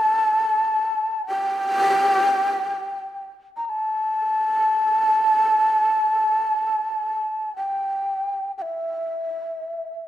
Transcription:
0.00 1.25 A5 loud
1.27 3.28 G5 loud
3.57 3.65 A#5 medium
3.65 7.56 A5 loud
3.65 3.70 A#5 loud
7.57 8.52 G5 medium
8.58 8.63 G5 medium
8.62 10.08 E5 medium

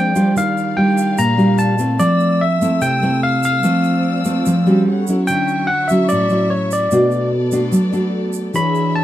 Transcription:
0.00 0.34 F3 medium
0.00 0.13 G#3 medium
0.00 0.34 A#3 medium
0.00 0.13 C4 medium
0.00 0.13 D4 medium
0.00 0.34 G#4 medium
0.00 0.34 C5 medium
0.00 1.94 D5 medium
0.00 0.34 G5 medium
0.15 0.73 G3 medium
0.15 0.73 D4 medium
0.15 0.74 F4 medium
0.15 shaker medium
0.35 1.16 D#3 medium
0.35 1.98 G4 medium
0.35 1.98 F5 medium
0.35 0.79 F5 medium
0.35 shaker medium
0.57 shaker soft
0.77 1.35 G3 medium
0.77 1.35 D4 medium
0.77 1.36 F4 medium
0.77 1.19 G5 medium
0.98 shaker medium
1.18 1.98 A#2 medium
1.18 1.56 A#5 loud
1.18 shaker medium
1.37 1.75 G3 medium
1.37 1.76 D4 medium
1.37 1.76 F4 medium
1.37 shaker soft
1.58 2.01 A5 loud
1.58 shaker medium
1.79 2.57 A3 medium
1.79 2.57 C4 medium
1.79 2.58 E4 medium
1.79 shaker medium
1.99 2.79 F3 medium
1.99 3.61 A3 medium
1.99 2.42 D5 loud
1.99 4.83 E6 medium
1.99 shaker medium
2.20 shaker soft
2.41 2.83 E5 medium
2.61 2.99 A3 medium
2.61 2.99 C4 medium
2.61 2.99 E4 medium
2.61 shaker medium
2.81 3.61 C3 medium
2.81 3.20 G5 loud
2.81 shaker medium
3.02 3.60 A3 medium
3.02 3.60 C4 medium
3.02 3.61 E4 medium
3.02 shaker soft
3.23 3.44 F5 loud
3.43 4.83 F5 medium
3.43 shaker medium
3.62 4.84 F3 medium
3.62 4.43 F3 medium
3.62 4.21 A3 medium
3.62 4.84 C4 medium
3.62 4.21 C4 medium
3.62 4.85 D5 medium
3.62 shaker medium
3.84 shaker soft
4.25 4.63 A3 medium
4.25 4.62 C4 medium
4.25 shaker medium
4.46 4.85 F3 medium
4.46 shaker medium
4.66 5.04 G3 medium
4.66 5.04 C#4 medium
4.66 5.04 F#4 medium
4.66 shaker soft
4.87 5.27 B3 medium
4.87 5.27 A4 medium
4.87 5.27 C#5 medium
4.87 5.27 F#5 medium
5.07 5.67 F#3 medium
5.07 5.67 C#4 medium
5.07 5.68 E4 medium
5.07 shaker medium
5.27 6.08 D3 medium
5.27 6.89 F#3 medium
5.27 6.89 E5 medium
5.27 5.69 G5 loud
5.27 6.89 C#6 medium
5.27 shaker medium
5.48 shaker soft
5.67 5.89 F#5 medium
5.88 6.27 F#3 medium
5.88 6.27 C#4 soft
5.88 6.09 E5 medium
5.88 shaker medium
5.92 6.28 E4 medium
6.09 6.90 A2 medium
6.09 6.51 D5 medium
6.09 shaker medium
6.29 6.88 F#3 medium
6.29 6.88 C#4 medium
6.29 6.88 E4 medium
6.29 shaker soft
6.50 6.71 C#5 medium
6.71 7.29 D5 medium
6.71 shaker medium
6.91 7.71 B2 medium
6.91 7.32 A3 medium
6.91 8.54 B3 medium
6.91 7.32 D4 medium
6.91 7.32 F#4 medium
6.91 8.54 A4 medium
6.91 8.54 D5 medium
6.91 shaker medium
7.11 shaker soft
7.52 7.90 A3 medium
7.52 7.90 D4 medium
7.52 7.90 F#4 medium
7.52 shaker medium
7.72 8.52 F#3 medium
7.72 shaker medium
7.92 8.51 A3 medium
7.92 8.51 D4 medium
7.92 8.51 F#4 medium
7.92 shaker soft
8.33 shaker medium
8.54 9.04 E3 medium
8.54 9.04 D4 medium
8.54 9.04 F#4 medium
8.54 9.04 G#4 medium
8.54 9.04 C#5 medium
8.54 9.04 E5 medium
8.54 8.93 B5 loud
8.54 shaker medium
8.75 shaker soft
8.96 9.04 A5 medium

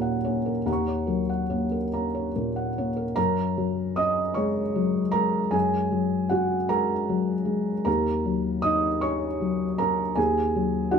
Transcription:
0.00 0.63 D#2 medium
0.00 0.49 A#2 soft
0.00 0.70 F#3 soft
0.00 0.24 A#3 medium
0.00 0.24 C#4 medium
0.00 0.46 A#4 medium
0.00 0.25 C#5 medium
0.00 0.66 F#5 medium
0.00 0.66 A#5 medium
0.24 0.63 A#3 soft
0.24 0.63 C#4 soft
0.24 0.58 C#5 soft
0.46 0.79 A#4 soft
0.66 3.12 D#2 soft
0.66 1.28 F#5 soft
0.66 0.68 A#5 soft
0.66 1.92 A#5 soft
0.73 3.16 C#6 soft
0.87 1.21 C#5 soft
1.07 1.75 F#3 soft
1.07 1.41 A#4 soft
1.29 1.63 F#5 soft
1.50 1.88 A#3 soft
1.50 1.88 C#4 soft
1.50 1.84 C#5 soft
1.72 2.05 A#4 soft
1.93 2.30 A#3 soft
1.93 2.31 C#4 soft
1.93 2.26 A#5 soft
2.15 2.47 C#5 soft
2.36 3.02 A#2 soft
2.36 2.68 A#4 soft
2.56 2.89 F#5 soft
2.78 3.14 A#3 soft
2.78 3.14 C#4 soft
2.78 3.10 C#5 soft
2.96 3.15 A#4 soft
3.16 5.49 F#2 medium
3.16 3.93 A#4 medium
3.16 3.96 A#5 medium
3.57 4.21 F#3 medium
3.96 4.60 C#4 soft
3.96 4.34 D#5 medium
3.96 4.36 D#6 medium
4.34 4.99 G#3 medium
4.34 5.10 C#5 medium
4.34 5.14 C#6 medium
4.75 5.38 F#3 soft
5.12 5.76 G#3 medium
5.12 5.50 A#4 medium
5.12 5.52 A#5 medium
5.51 7.82 F#2 medium
5.51 6.26 G#4 medium
5.51 6.29 G#5 medium
5.92 6.54 F#3 soft
6.29 6.93 C#4 soft
6.29 6.67 F#4 medium
6.29 6.69 F#5 medium
6.69 7.32 G#3 soft
6.69 7.83 A#4 medium
6.69 7.83 A#5 medium
7.09 7.71 F#3 soft
7.45 7.85 G#3 soft
7.85 10.12 D#2 medium
7.85 8.59 A#4 medium
7.85 8.62 A#5 medium
8.25 8.86 F#3 soft
8.62 9.25 D#4 soft
8.62 8.99 D#5 medium
8.62 9.01 D#6 medium
9.01 9.64 C#4 soft
9.01 9.75 C#5 medium
9.01 9.79 C#6 medium
9.41 10.02 F#3 soft
9.78 10.39 C#4 medium
9.78 10.14 A#4 medium
9.78 10.16 A#5 medium
10.16 10.99 D#2 medium
10.16 10.87 G#4 medium
10.16 10.91 G#5 medium
10.56 10.99 F#3 soft
10.91 10.99 D#4 soft
10.91 10.99 F#4 medium
10.91 10.99 F#5 medium

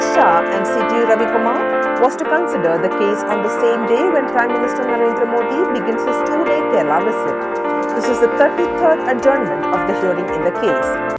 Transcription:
0.00 0.41 F3 medium
0.00 0.54 A3 medium
0.00 0.14 C4 loud
0.00 0.27 D4 loud
0.14 0.22 C4 loud
0.27 0.40 D4 medium
0.41 0.54 F3 medium
0.54 0.67 A3 medium
0.68 0.75 C4 medium
0.80 0.93 D4 medium
0.94 1.06 F3 medium
1.07 1.19 A3 medium
1.20 1.28 F4 medium
1.33 1.45 C4 medium
1.46 1.54 C4 medium
1.60 1.71 C4 medium
1.73 1.85 C4 medium
1.86 1.93 D4 medium
1.99 2.12 F3 medium
2.12 2.25 G3 medium
2.25 2.33 A#3 medium
2.38 2.51 D4 medium
2.51 2.64 F3 medium
2.65 2.77 G3 medium
2.78 2.85 A#3 medium
2.91 3.04 D4 medium
3.04 3.17 F3 medium
3.18 3.30 G3 medium
3.31 3.43 A#3 medium
3.44 3.57 D4 medium
3.57 3.70 F3 medium
3.70 3.83 G3 medium
3.83 3.91 A#3 medium
3.96 4.09 D4 medium
4.10 4.22 F3 medium
4.23 4.35 G3 medium
4.36 4.44 A#3 medium
4.49 4.62 D4 medium
4.63 4.75 F3 medium
4.76 4.88 G3 medium
4.88 5.01 A#3 medium
5.02 5.14 D4 medium
5.15 5.28 F3 medium
5.28 5.41 G3 medium
5.41 5.48 A#3 medium
5.54 5.67 D4 medium
5.68 5.80 F3 medium
5.81 5.93 G3 medium
5.94 6.02 A#3 medium
6.07 6.20 D4 medium
6.20 6.33 F3 medium
6.34 6.46 G3 medium
6.46 6.59 A#3 medium
6.60 6.72 D4 medium
6.73 6.85 F3 medium
6.86 6.99 G3 medium
6.99 7.07 A#3 medium
7.12 7.25 D4 medium
7.25 7.38 F3 medium
7.39 7.51 G3 medium
7.51 7.59 A#3 medium
7.64 7.77 D4 medium
7.78 7.90 F3 medium
7.91 8.04 G3 medium
8.04 8.16 A#3 medium
8.17 8.30 D4 medium
8.31 8.43 F3 medium
8.44 8.57 G3 medium
8.58 8.65 A#3 medium
8.71 8.83 D4 medium
8.84 8.96 F3 medium
8.97 9.09 G3 medium
9.10 9.17 A#3 medium
9.23 9.35 D4 medium
9.36 9.49 F3 medium
9.50 9.62 G3 medium
9.63 9.75 D4 medium
9.76 9.88 F4 medium
9.89 10.01 A#4 medium
10.02 10.15 A#3 medium
10.15 10.28 G3 medium
10.28 10.41 A#3 medium
10.41 10.54 F3 medium
10.54 10.67 A3 medium
10.68 10.75 C4 medium
10.81 10.93 D4 medium
10.94 11.06 F3 medium
11.07 11.17 A3 medium

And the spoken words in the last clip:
Shah and C.T. Ravikumar was to consider the case on the same day when Prime Minister Narendra Modi begins his two day Kerala visit. This is the 33rd adjournment of the hearing in the case.